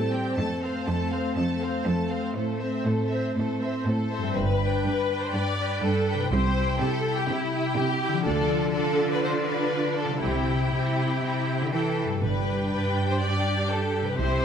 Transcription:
0.00 0.29 A2 soft
0.00 0.33 G3 soft
0.00 0.13 A3 soft
0.00 2.31 C4 soft
0.00 0.13 A4 soft
0.00 0.13 A5 soft
0.12 0.37 C4 soft
0.12 0.37 G4 soft
0.12 0.37 G5 soft
0.36 0.78 F2 medium
0.36 0.60 A3 soft
0.36 4.07 A3 soft
0.36 0.60 A4 soft
0.36 0.59 A5 soft
0.62 0.86 C4 soft
0.62 0.87 C5 soft
0.62 0.87 F5 soft
0.86 1.28 F2 soft
0.86 1.11 A3 soft
0.86 1.11 A4 soft
0.86 1.11 A5 soft
1.10 1.36 C4 soft
1.10 1.36 C5 soft
1.10 1.35 F5 soft
1.36 1.77 F2 soft
1.36 1.59 A3 soft
1.36 1.59 A4 soft
1.36 1.59 A5 soft
1.61 1.85 C4 soft
1.61 1.85 C5 soft
1.61 1.86 F5 soft
1.85 2.27 F2 soft
1.85 2.10 A3 soft
1.85 2.10 A4 soft
1.85 2.10 A5 soft
2.10 2.35 C4 soft
2.10 2.36 C5 soft
2.10 2.35 F5 soft
2.34 2.77 A2 soft
2.34 2.59 A3 soft
2.34 4.06 C4 soft
2.34 2.59 A4 soft
2.34 2.58 C5 soft
2.60 2.86 C4 soft
2.60 2.86 C5 soft
2.60 2.85 E5 soft
2.84 3.28 A2 soft
2.84 3.11 A3 soft
2.84 3.11 A4 soft
2.84 3.10 C5 soft
3.09 3.36 C4 soft
3.09 3.36 C5 soft
3.09 3.35 E5 soft
3.35 3.78 A2 soft
3.35 3.59 A3 soft
3.35 3.59 A4 soft
3.35 3.59 C5 soft
3.61 3.86 C4 soft
3.61 3.86 C5 soft
3.61 3.86 E5 soft
3.85 4.27 A2 soft
3.85 4.11 A3 soft
3.85 4.32 A4 soft
3.85 4.11 C5 soft
4.11 4.36 C4 soft
4.11 4.35 C5 soft
4.11 4.36 E5 soft
4.18 6.25 G2 soft
4.22 6.17 G3 soft
4.27 8.17 G4 soft
4.32 4.83 B4 soft
4.32 6.32 D5 soft
4.36 4.77 G1 soft
4.36 4.77 G2 soft
4.60 5.08 D4 soft
4.60 5.08 B4 soft
4.60 5.09 G5 soft
4.85 5.26 G2 soft
4.85 5.22 B4 soft
5.09 5.57 D4 soft
5.09 5.57 B4 soft
5.09 5.58 G5 soft
5.23 5.34 C5 soft
5.33 5.75 G2 soft
5.33 5.82 D5 medium
5.58 6.06 D4 soft
5.58 6.06 B4 soft
5.58 6.07 G5 soft
5.81 6.24 G2 soft
5.81 6.18 A4 medium
6.07 6.31 D4 soft
6.07 6.31 B4 soft
6.07 6.31 G5 soft
6.14 8.19 C3 soft
6.18 8.21 G3 soft
6.18 6.32 B4 soft
6.23 8.24 E4 soft
6.27 6.79 C5 medium
6.27 8.26 E5 soft
6.31 6.73 C2 medium
6.31 6.73 C3 soft
6.31 6.55 E4 soft
6.31 6.55 G4 soft
6.31 6.56 G5 soft
6.56 7.03 E4 soft
6.56 7.04 G4 soft
6.56 7.05 G5 soft
6.79 7.21 C3 medium
6.79 7.15 A4 medium
7.05 7.51 E4 soft
7.05 7.52 G4 soft
7.05 7.52 G5 soft
7.18 7.29 G4 soft
7.28 7.69 C3 medium
7.28 7.77 E4 medium
7.53 8.00 E4 soft
7.53 8.00 G4 soft
7.53 8.01 G5 soft
7.76 8.18 C3 medium
7.76 8.24 G4 medium
8.01 8.25 E4 soft
8.01 8.25 G4 soft
8.01 8.26 G5 soft
8.08 10.16 D3 soft
8.12 10.18 F3 soft
8.17 10.20 F4 soft
8.21 8.71 D4 soft
8.21 8.71 F4 soft
8.21 8.72 A4 medium
8.21 10.22 D5 soft
8.26 8.71 D2 soft
8.26 10.19 D3 medium
8.26 8.72 D5 soft
8.73 10.20 D4 soft
8.73 10.19 F4 soft
8.73 9.10 A4 medium
8.73 10.19 D5 medium
9.11 9.23 B4 medium
9.23 9.31 C5 medium
9.48 9.96 B4 medium
9.98 10.22 A4 medium
10.05 12.15 C3 soft
10.09 12.08 G3 soft
10.14 12.20 E4 soft
10.18 10.69 C2 soft
10.18 10.66 C3 soft
10.18 11.69 E4 soft
10.18 11.69 G4 soft
10.18 12.22 E5 soft
10.22 11.69 E4 soft
10.22 11.70 G5 soft
10.73 11.19 C3 soft
11.22 11.59 C3 soft
11.61 11.73 D3 soft
11.72 12.22 E3 soft
11.72 12.02 E4 soft
11.72 11.81 G4 soft
11.72 12.21 A4 soft
11.72 12.02 G5 soft
12.05 14.13 G2 soft
12.09 14.04 G3 soft
12.14 14.44 G4 soft
12.18 14.15 G2 soft
12.18 14.19 D5 soft
12.22 12.68 G1 soft
12.22 14.16 D4 soft
12.22 14.44 G4 soft
12.22 12.71 B4 medium
12.22 14.16 G5 soft
12.72 13.08 B4 soft
13.09 13.21 C5 soft
13.20 13.69 D5 medium
13.70 14.07 A4 medium
14.01 14.44 C3 soft
14.06 14.44 G3 soft
14.06 14.19 B4 soft
14.10 14.44 E4 soft
14.15 14.44 E4 soft
14.15 14.44 C5 medium
14.15 14.44 E5 soft
14.19 14.44 C2 soft
14.19 14.44 C3 soft
14.19 14.44 E5 soft

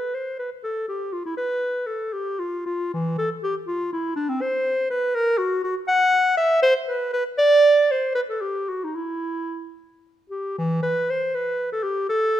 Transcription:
0.00 0.16 B4 medium
0.14 0.39 C5 medium
0.39 0.50 B4 medium
0.64 0.88 A4 medium
0.88 1.14 G4 medium
1.13 1.25 F4 medium
1.26 1.36 E4 medium
1.37 1.88 B4 medium
1.87 2.15 A4 medium
2.13 2.41 G4 medium
2.39 2.65 F4 medium
2.66 2.92 F4 medium
2.94 3.18 E3 medium
3.18 3.30 A4 medium
3.43 3.55 G4 medium
3.67 3.92 F4 medium
3.93 4.15 E4 medium
4.16 4.30 D4 medium
4.29 4.43 C4 medium
4.41 4.90 C5 loud
4.90 5.17 B4 medium
5.15 5.39 A#4 loud
5.38 5.63 F#4 medium
5.64 5.75 F#4 medium
5.88 6.36 F#5 loud
6.37 6.62 E5 loud
6.63 6.74 C5 loud
6.87 7.12 B4 medium
7.13 7.24 B4 medium
7.38 7.93 D5 loud
7.91 8.15 C5 medium
8.15 8.21 B4 medium
8.30 8.43 A4 medium
8.41 8.70 G4 medium
8.69 8.85 F#4 medium
8.84 8.97 D#4 medium
8.96 9.75 E4 medium
10.30 10.54 G4 medium
10.58 10.82 E3 medium
10.83 11.12 B4 medium
11.10 11.36 C5 medium
11.35 11.71 B4 medium
11.72 11.85 A4 medium
11.83 12.08 G4 medium
12.09 12.39 A4 loud

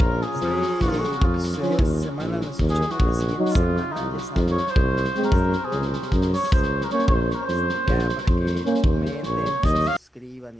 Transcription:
0.00 0.23 A#1 loud
0.00 0.24 A#4 medium
0.00 kick loud
0.22 0.83 G#4 medium
0.22 snare soft
0.41 0.63 F2 medium
0.41 snare soft
0.62 snare soft
0.80 1.03 A#1 medium
0.80 0.89 F#4 medium
0.80 kick medium
0.80 snare soft
0.88 1.00 F4 medium
0.93 snare soft
0.99 1.26 F#4 medium
1.04 snare soft
1.12 snare soft
1.22 1.54 F2 medium
1.22 1.44 F4 medium
1.22 kick loud
1.43 snare soft
1.53 snare soft
1.61 1.77 F3 medium
1.61 1.77 C#4 medium
1.61 snare soft
1.71 snare soft
1.79 2.02 D#2 medium
1.79 kick medium
2.02 snare soft
2.19 2.42 A#1 medium
2.19 snare soft
2.41 snare soft
2.59 2.82 D#2 medium
2.59 kick medium
2.59 snare soft
2.69 2.92 G#4 loud
2.69 snare soft
2.81 snare soft
2.90 3.41 F#4 medium
2.90 snare soft
3.00 3.31 A#1 medium
3.00 kick medium
3.19 snare soft
3.28 snare soft
3.38 3.54 F#3 medium
3.38 3.55 D#4 medium
3.38 3.53 F#4 medium
3.46 snare soft
3.51 3.93 F4 medium
3.55 3.78 F2 loud
3.55 kick loud
3.77 snare soft
3.92 4.10 D#4 medium
3.92 snare soft
3.97 4.19 C2 medium
4.18 snare soft
4.36 4.58 F2 loud
4.36 kick medium
4.36 snare soft
4.47 snare soft
4.51 4.71 C#5 medium
4.58 snare soft
4.67 5.24 C5 medium
4.67 snare soft
4.76 5.07 C2 medium
4.76 kick loud
4.97 snare soft
5.05 snare soft
5.15 5.32 G#3 medium
5.15 5.32 C4 medium
5.15 snare soft
5.23 5.66 A#4 medium
5.23 snare soft
5.32 5.54 F#2 loud
5.32 kick medium
5.53 snare soft
5.64 5.84 G#4 medium
5.72 5.95 C#2 medium
5.72 snare soft
5.82 snare soft
5.93 snare soft
6.02 snare soft
6.12 6.34 F#2 medium
6.12 kick medium
6.12 snare soft
6.22 snare soft
6.33 6.51 C#5 loud
6.33 snare soft
6.44 snare soft
6.52 6.84 C#2 medium
6.52 6.86 C5 medium
6.52 kick loud
6.63 snare soft
6.81 6.92 A#4 medium
6.81 snare soft
6.90 7.08 A#3 soft
6.90 7.07 C#4 medium
6.90 7.07 C#5 medium
6.90 snare soft
6.99 snare soft
7.08 7.31 A#1 loud
7.08 7.28 C5 medium
7.08 kick loud
7.31 7.46 A#4 medium
7.31 7.36 C5 medium
7.31 snare soft
7.45 7.71 F2 medium
7.45 8.29 C5 medium
7.45 snare soft
7.70 snare soft
7.88 8.10 A#1 medium
7.88 kick medium
7.88 snare soft
7.99 snare soft
8.09 snare soft
8.18 snare soft
8.27 8.60 F2 medium
8.27 kick medium
8.47 snare soft
8.56 snare soft
8.65 8.82 A#3 medium
8.65 8.81 C#4 medium
8.65 snare soft
8.75 snare soft
8.84 9.06 D#2 medium
8.84 kick loud
9.06 snare soft
9.23 9.46 A#1 medium
9.23 9.66 C#5 medium
9.23 snare soft
9.45 snare soft
9.63 9.86 D#2 medium
9.63 9.89 D#5 loud
9.63 kick medium
9.63 snare soft
9.75 snare soft
9.85 9.97 F5 loud
9.85 snare soft

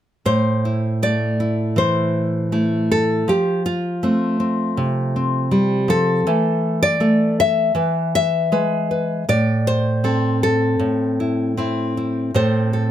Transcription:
0.25 3.27 A2 medium
0.25 1.02 C5 medium
0.65 1.39 E4 soft
1.02 2.52 A3 medium
1.02 1.78 D5 medium
1.40 2.51 E4 soft
1.76 3.22 E3 medium
1.76 2.90 C5 medium
2.52 3.32 A3 medium
2.52 3.27 E4 soft
2.92 3.28 A4 medium
3.28 5.87 F3 medium
3.28 3.65 G4 medium
3.66 6.26 F4 medium
4.03 5.51 A3 medium
4.03 4.39 C4 soft
4.40 5.14 C4 soft
4.77 6.22 C3 medium
5.16 6.27 C4 soft
5.51 5.89 G3 medium
5.88 6.26 F3 medium
5.88 6.82 A4 medium
6.27 7.74 E3 medium
6.27 6.99 A3 soft
6.83 7.38 D5 loud
7.00 7.71 A3 medium
7.00 7.71 A4 soft
7.40 8.14 E5 loud
7.75 9.28 E3 medium
7.75 8.51 B4 soft
8.15 9.28 E5 loud
8.52 9.23 G#3 medium
8.52 8.90 B4 soft
8.91 9.24 B4 soft
9.29 10.78 A2 medium
9.29 10.04 D5 loud
9.67 11.20 C5 loud
10.04 11.56 C4 medium
10.04 10.42 A4 soft
10.43 12.35 A4 medium
10.79 12.33 A2 medium
11.20 11.57 E4 soft
11.57 12.30 C4 medium
11.57 11.96 E4 soft
11.97 12.35 E4 soft
12.34 12.90 A2 medium
12.34 12.90 C4 soft
12.34 12.73 A4 soft
12.34 12.90 C5 medium
12.73 12.90 A4 soft

